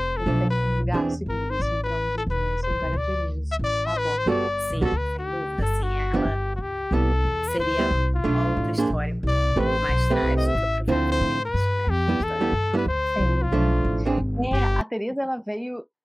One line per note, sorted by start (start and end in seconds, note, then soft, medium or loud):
0.00 0.23 F1 medium
0.00 0.19 C5 medium
0.17 0.49 A4 medium
0.26 0.90 B1 medium
0.26 0.45 F3 medium
0.26 0.46 A3 medium
0.26 0.46 D4 medium
0.50 0.80 B4 medium
0.92 1.24 E2 medium
0.92 1.12 E3 medium
0.92 1.13 C4 soft
0.92 1.13 D4 medium
0.92 1.13 G#4 medium
1.26 1.57 G#1 medium
1.26 1.52 A#4 medium
1.50 1.63 C5 medium
1.59 2.23 A1 medium
1.59 1.82 D5 medium
1.83 2.13 B4 medium
2.18 2.23 A4 medium
2.26 2.68 E1 medium
2.31 2.60 B4 medium
2.63 2.99 C5 medium
2.71 2.81 A1 medium
2.82 2.92 C2 medium
2.93 3.57 D2 medium
2.97 3.29 D5 medium
3.52 3.56 E5 medium
3.59 4.23 A1 medium
3.64 3.87 D5 medium
3.86 4.00 E5 medium
3.98 4.20 B4 loud
4.18 4.29 C5 medium
4.26 4.67 G1 medium
4.26 4.46 G3 medium
4.26 4.46 B3 medium
4.26 4.46 F#4 medium
4.26 4.46 A4 medium
4.26 4.79 D5 medium
4.71 4.81 B1 medium
4.81 4.91 D2 medium
4.81 4.92 G3 medium
4.81 4.92 B3 medium
4.81 4.92 F#4 medium
4.81 4.93 A4 medium
4.81 4.99 A4 medium
4.92 5.55 D2 medium
4.97 5.16 B4 medium
5.19 5.59 G4 medium
5.58 6.22 G1 medium
5.58 5.85 A4 medium
5.83 6.18 F#4 medium
6.14 6.25 F3 medium
6.14 6.25 B3 medium
6.14 6.25 D4 medium
6.14 6.55 G4 medium
6.25 6.56 G1 medium
6.56 6.89 C#2 medium
6.56 6.63 F#4 medium
6.61 6.96 G4 medium
6.91 7.24 C2 medium
6.91 7.11 G3 medium
6.91 7.11 B3 medium
6.91 7.12 E4 medium
6.91 7.50 A4 medium
7.25 7.57 E2 medium
7.48 7.59 B4 medium
7.58 7.90 D2 medium
7.58 8.09 C5 loud
7.79 7.90 G3 medium
7.79 7.90 B3 medium
7.79 7.90 E4 medium
7.91 8.23 C2 medium
8.15 8.76 F4 medium
8.24 8.56 B1 medium
8.24 8.74 A3 medium
8.24 8.74 D4 medium
8.24 8.74 F4 medium
8.57 8.89 A1 medium
8.78 8.89 A#3 medium
8.78 8.89 D4 medium
8.78 8.89 G#4 medium
8.78 8.90 C5 medium
8.90 9.22 A#1 medium
9.23 9.55 C2 medium
9.28 9.56 D5 loud
9.56 9.88 A1 medium
9.56 9.75 A3 medium
9.56 9.75 C4 medium
9.56 9.75 G4 medium
9.56 9.75 B4 medium
9.60 10.15 C5 loud
9.89 10.21 B1 medium
10.10 10.53 A3 medium
10.10 10.53 C4 medium
10.10 10.53 G4 medium
10.10 10.53 B4 medium
10.10 10.36 B4 medium
10.21 10.54 C2 medium
10.37 10.48 D#5 medium
10.47 10.78 E5 loud
10.55 10.87 A1 medium
10.88 11.20 D2 medium
10.88 11.38 D3 medium
10.88 11.38 F3 medium
10.88 11.38 C4 medium
10.88 11.38 E4 medium
10.88 11.09 C5 medium
11.12 11.41 C5 loud
11.21 11.53 A2 medium
11.45 11.91 B4 medium
11.54 11.86 G2 medium
11.87 12.19 F2 medium
11.87 12.25 G4 medium
12.08 12.19 G3 medium
12.08 12.19 B3 medium
12.08 12.20 E4 medium
12.20 12.51 E2 medium
12.20 12.75 A4 loud
12.41 12.52 G3 medium
12.41 12.52 B3 medium
12.41 12.52 E4 medium
12.52 12.85 G2 medium
12.73 12.85 G3 medium
12.73 12.85 B3 medium
12.73 12.85 E4 medium
12.73 12.87 B4 medium
12.85 13.18 D2 medium
12.85 13.44 C5 medium
13.18 13.51 C2 medium
13.43 14.07 F4 medium
13.52 13.84 B1 medium
13.52 14.02 F3 medium
13.52 14.02 A3 medium
13.52 14.02 D4 medium
13.84 14.17 A1 medium
14.05 14.17 E3 medium
14.05 14.17 C4 medium
14.05 14.17 D4 medium
14.05 14.17 G#4 medium
14.18 14.50 G#1 medium
14.51 14.81 G1 medium
14.51 14.81 G4 medium